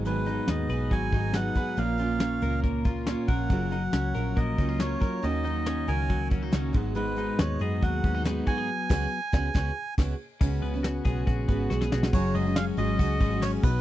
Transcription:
<<
  \new Staff \with { instrumentName = "Melodica" } { \time 4/4 \key fis \major \tempo 4 = 139 b'4 dis''4 gis''4 fis''4 | eis''2 r4. fis''8~ | fis''2 dis''4 cis''4 | dis''4. gis''4 r4. |
b'4 cis''8 dis''8 fis''4 r8 gis''8~ | gis''2. r4 | r1 | cis''8 dis''8 eis''8 dis''4. cis''8 b'8 | }
  \new Staff \with { instrumentName = "Clean electric guitar" } { \time 4/4 \key fis \major gis,8 dis'8 b8 b'8 fis8 dis'8 b8 b'8 | ais,8 eis'8 cis'8 ais'8 ais8 eis'8 cis'8 ais'8 | fis8 dis'16 r16 cis'8 ais'8 ais8 dis'16 eis'16 cis'8 ais'8 | dis8 dis'8 cis'8 ais'8 fis8 cis'16 dis'16 cis'8 gis,8 |
gis,8 dis'8 b8 gis'8 fis8 cis'16 dis'16 b8 fis'16 gis'16 | r1 | cis8 b8 fis'8 gis'8 fis'8 b8 fis'16 gis'16 fis'8 | fis8 gis8 cis'8 gis8 fis'8 gis8 cis'8 b,8 | }
  \new Staff \with { instrumentName = "Steel-string acoustic guitar" } { \time 4/4 \key fis \major <gis, dis fis b dis' gis'>8 <fis b dis' gis'>4 <fis b dis' gis'>4 <fis b dis' gis'>8 <fis b dis' gis'>8 <fis b dis' gis'>8 | <ais, eis ais cis' eis' ais'>8 <ais cis' eis' ais'>4 <ais cis' eis' ais'>4 <ais cis' eis' ais'>8 <ais cis' eis' ais'>8 <ais cis' eis' ais'>8 | <fis, cis fis cis' eis' ais'>8 <fis cis' ais'>4 <fis cis' eis' ais'>4 <fis cis' eis' ais'>8 <fis cis' eis' ais'>8 <fis cis' eis' ais'>8 | <dis fis ais cis' fis'>8 <fis ais cis' fis'>4 <fis ais cis' fis'>4 <fis ais cis' fis'>8 <fis ais cis' fis'>8 <gis b dis' fis'>8 |
<gis b dis' fis'>8 <gis b dis' fis'>4 <gis b dis' fis'>4 <gis b dis' fis'>8 <gis b dis' fis'>8 <gis b dis' fis'>8 | r8 <gis b cis' fis'>8 r8 <gis b cis' fis'>8 <gis b cis' fis'>8 r8 <gis b cis' fis'>8 r8 | <cis gis b cis' fis'>8. <b cis' fis'>8. <gis b cis' fis'>4 <gis b cis' fis'>8 <gis b cis' fis'>4 | <fis, cis fis cis' fis' gis'>8. <fis cis' fis' gis'>8. <fis cis' fis' gis'>8 <fis cis' fis' gis'>8. <fis cis' fis' gis'>8. <fis b dis' b'>8 | }
  \new Staff \with { instrumentName = "Picked electric bass" } { \clef bass \time 4/4 \key fis \major gis,,4 dis,8 b,,8 gis,,8 gis,,4 r8 | ais,,4. cis,4.~ cis,16 r16 ais,,8 | fis,,4 cis,8 ais,,8 ais,,8 cis,4 r8 | dis,4. cis,4. cis,8 gis,,8~ |
gis,,4 dis,8 fis,8 dis,8 dis,4 r8 | r8 cis,8 r8 cis,8 cis,8 r8 cis,8 r8 | cis,8 cis,4 b,,8 ais,,8 gis,,8 b,,8 b,,8 | fis,,8 fis,,4 gis,,8 cis,8 gis,,4 b,,8 | }
  \new DrumStaff \with { instrumentName = "Drums" } \drummode { \time 4/4 hh8 hh8 <hh sn>8 hh8 <hh bd>8 <hh bd>8 <hh sn>8 <hh bd>8 | hh8 hh8 <hh sn>8 hh8 <hh bd>8 <hh bd>8 <hh sn>8 <hho bd>8 | <hh bd>8 hh8 <hh sn>8 hh8 <hh bd>8 <hh bd>8 <hh sn>8 <hh bd>8 | hh8 hh8 <hh sn>8 hh8 <hh bd>8 <hh bd>8 <hh sn>8 <hh bd>8 |
hh8 hh8 <hh sn>8 hh8 <hh bd>8 <hh bd>8 <hh sn>8 <hh bd>8 | r8 <cymc bd sn>8 r8 <bd sn>8 <bd sn>4 <cymc bd sn>4 | <cymc bd>8 hh8 <hh sn>8 <hh bd>8 <hh bd>8 <hh bd>8 sn16 sn16 sn16 sn16 | <cymc bd>8 cymr8 <cymr sn>8 cymr8 <bd cymr>8 <bd cymr>8 <cymr sn>8 <cymc bd>8 | }
>>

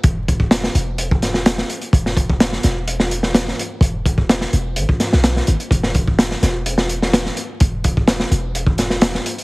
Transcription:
<<
  \new Staff \with { instrumentName = "808-style bass" } { \clef bass \time 4/4 \key b \phrygian \tempo 4 = 127 e,,4~ e,,16 r16 e,,4.~ e,,16 r8. | e,,4~ e,,16 r16 e,,4.~ e,,16 r8. | e,,4~ e,,16 r16 e,,8 gis,,16 r8 b,,8 r16 gis,,16 r16 | e,,4~ e,,16 r16 e,,4.~ e,,16 r8. |
e,,4~ e,,16 r16 e,,4.~ e,,16 r8. | }
  \new DrumStaff \with { instrumentName = "Drums" } \drummode { \time 4/4 <hh bd>8 <hh bd>16 bd16 <hh sn>16 sn16 hh8 hh16 bd16 <hh sn>16 sn16 <hh sn>16 sn16 hh16 hh16 | <hh bd>16 sn16 <hh bd>16 bd16 <hh sn>16 sn16 <hh sn>8 hh16 sn16 hh16 sn16 <hh sn>16 sn16 hh8 | <hh bd>8 <hh bd>16 bd16 <hh sn>16 sn16 hh8 hh16 bd16 <hh sn>16 sn16 <hh sn>16 sn16 hh16 hh16 | <hh bd>16 sn16 <hh bd>16 bd16 <hh sn>16 sn16 <hh sn>8 hh16 sn16 hh16 sn16 <hh sn>16 sn16 hh8 |
<hh bd>8 <hh bd>16 bd16 <hh sn>16 sn16 hh8 hh16 bd16 <hh sn>16 sn16 <hh sn>16 sn16 hh16 hh16 | }
>>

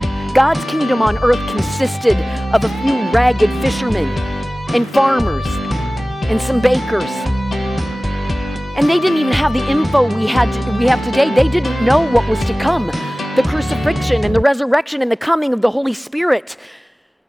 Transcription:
<<
  \new Staff \with { instrumentName = "Lead electric guitar" } { \time 4/4 \key g \major \tempo 4 = 116 b'4 d''8 d''4. a'8 g'8 | g'4 a'4 b'8 g'8 b'8 b'8 | b'4 d''8 d''4. a'8 g'8 | g'4 a'4 b'8 g'8 b'8 b'8 |
b'4 d''8 d''4. a'8 g'8 | g'4 a'4 b'8 c''8 b'8. a'16 | g'8 b'4 b'8 fis'4. r8 | }
  \new Staff \with { instrumentName = "Clean electric guitar" } { \time 4/4 \key g \major <g b d' g'>8 r4 <g b d' g'>8 r8 <g b d' g'>8 r4 | <g b e' g'>8 r4 <g b e' g'>8 r8 <g b e' g'>8 r4 | <g b d' g'>8 r4 <g b d' g'>8 r8 <g b d' g'>8 r4 | <g b e' g'>8 r4 <g b e' g'>8 r8 <g b e' g'>8 r4 |
<g b d' g'>8 r4 <g b d' g'>8 r8 <g b d' g'>8 r4 | <g b e' g'>8 r4 <g b e' g'>8 r8 <g b e' g'>8 r4 | <g b d' g'>8 r4 <g b d' g'>8 r8 <d a d' fis'>8 r4 | }
  \new Staff \with { instrumentName = "Overdriven electric guitar" } { \clef bass \time 4/4 \key g \major <g, d g>8 <g, d>8 <g, d>8 <g, d g>8 <g, d>8 <g, d g>8 <g, d>8 <g, d>8 | <c g c'>8 <c g>8 <c g>8 <c g c'>8 <c g>8 <c g c'>8 <c g>8 <g, d g>8 | <g, d g>8 <g, d>8 <g, d>8 <g, d g>8 <g, d>8 <g, d g>8 <g, d>8 <g, d>8 | <c g c'>8 <c g>8 <c g>8 <c g c'>8 <c g>8 <c g c'>8 <c g>8 <g, d g>8 |
<g, d g>8 <g, d>8 <g, d>8 <g, d g>8 <g, d>8 <g, d g>8 <g, d>8 <g, d>8 | <c g c'>8 <c g>8 <c g>8 <c g c'>8 <c g>8 <c g c'>8 <c g>8 <g, d g>8 | <g, d g>8 <g, d>8 <g, d>8 <g, d g>8 <d fis a>8 <d fis a>8 <d fis>8 <d fis>8 | }
  \new Staff \with { instrumentName = "Picked electric bass" } { \clef bass \time 4/4 \key g \major g,,4. r8 g,,4 g,4 | c,2 c,4 aes,,16 r16 g,,8~ | g,,4. r8 g,,4 b,,4 | c,2 c,4 d,16 r16 g,,8~ |
g,,4. r8 g,,4 g,4 | c,2 c,4 d,16 r16 g,,8~ | g,,4. r8 d,4 d,4 | }
  \new DrumStaff \with { instrumentName = "Drums" } \drummode { \time 4/4 <hh bd>8 hh8 <hh sn tamb>8 hh8 <hh bd>8 hh8 <hh bd sn tamb>8 hh8 | <hh bd>8 hh8 <hh sn tamb>8 hh8 <hh bd>16 sn16 hh16 sn16 <hh bd sn tamb>8 hh8 | <hh bd>8 hh8 <hh sn tamb>8 hh8 <hh bd>8 <hh bd>8 <hh sn tamb>8 hh8 | <hh bd>8 hh8 <hh sn tamb>8 hh8 <hh bd>8 hh8 <hh bd sn tamb>8 hh8 |
<hh bd>8 hh8 <hh sn tamb>8 hh8 <hh bd>8 hh16 sn16 <hh bd sn tamb>8 hh8 | <hh bd>8 hh8 <hh sn tamb>8 hh8 <hh bd>8 hh8 <hh bd sn tamb>8 hh8 | <hh bd>8 hh8 <hh sn tamb>8 hh8 <hh bd sn>16 tommh16 hh16 bd16 <hh toml>8 <hh tomfh>16 bd16 | }
>>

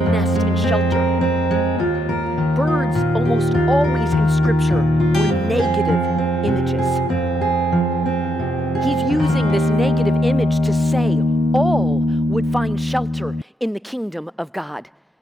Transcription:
\new Staff \with { instrumentName = "Steel-string acoustic guitar" } { \time 6/8 \key ees \major \tempo 4. = 67 << { <aes c'>8 aes8 c'8 bes'8 c'8 aes8 | f'8 bes'4 f'4 g'8 | f'8 bes'4 f'4 f'16 g'16 | c'8 aes'4 c'4 aes'8 |
c'8 aes'4 c'4 aes'8 | <ees bes ees' g'>2.~ | <ees bes ees' g'>2. | } \\ { f,2. | ees,4 ees4 bes,4 | ees,4 ees4 bes,4 | f,4 f4 c4 |
f,4 f4 c4 | ees,2.~ | ees,2. | } >> }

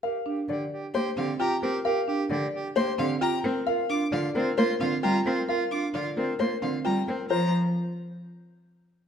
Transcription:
<<
  \new Staff \with { instrumentName = "Violin" } { \time 4/4 \key bes \major \tempo 4 = 132 r2 c'''8 f''8 bes''8 r8 | r2 c'''8 f''8 bes''8 r8 | r8 d'''8 f''8 r8 c'''8 f''8 bes''8 r8 | r8 d'''8 f''8 r8 c'''8 f''8 bes''8 r8 |
bes''8 r2. r8 | }
  \new Staff \with { instrumentName = "Grand piano" } { \time 4/4 \key bes \major f''8 r8 d''8 r8 c''8 r8 g''8 bes'8 | f''8 r8 d''8 r8 c''8 r8 g''8 bes'8 | f''8 r8 d''8 bes'8 c''8 r8 g''8 bes'8 | f''8 r8 d''8 bes'8 c''8 r8 g''8 bes'8 |
c''8 r2. r8 | }
  \new Staff \with { instrumentName = "Soprano saxophone" } { \time 4/4 \key bes \major g'8 g'8 g'8 g'8 g'8 g'8 g'8 g'8 | g'8 g'8 g'8 g'8 g'8 g'8 g'8 r8 | f'8 f'8 f'8 f'8 f'8 f'8 f'8 f'8 | f'8 f'8 f'8 f'8 f'8 f'8 f'8 r8 |
r1 | }
  \new Staff \with { instrumentName = "Marimba" } { \time 4/4 \key bes \major bes'8 d'8 r4. c'8 f'8 r8 | bes'8 d'8 r4. c'8 f'8 r8 | bes'8 d'8 f'8 r8 bes'8 c'8 f'8 r8 | bes'8 d'8 f'8 r8 bes'8 c'8 f'8 r8 |
f'8 r2. r8 | }
  \new Staff \with { instrumentName = "Cello" } { \clef bass \time 4/4 \key bes \major r4 d8 r8 bes8 d8 r8 c'8 | r4 d8 r8 bes8 d8 r8 c'8 | r4 d8 c'8 bes8 d8 g8 c'8 | r4 d8 c'8 bes8 d8 g8 c'8 |
f8 r2. r8 | }
>>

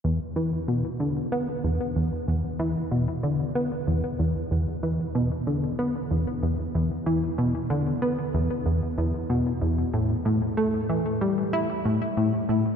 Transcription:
\new Staff \with { instrumentName = "Analog synth bass" } { \clef bass \time 4/4 \key e \minor \tempo 4 = 94 e,16 r16 e8 b,16 r16 d8 b16 r16 e,16 r16 e,16 r16 e,16 r16 | e8 b,16 r16 d8 b16 r16 e,16 r16 e,16 r16 e,16 r16 e8 | b,16 r16 d8 b16 r16 e,16 r16 e,16 r16 e,16 r16 e8 b,16 r16 | d8 b16 r16 e,16 r16 e,16 r16 e,16 r16 b,8 e,8 a,8 |
a,16 r16 a8 e16 r16 g8 e'16 r16 a,16 r16 a,16 r16 a,16 r16 | }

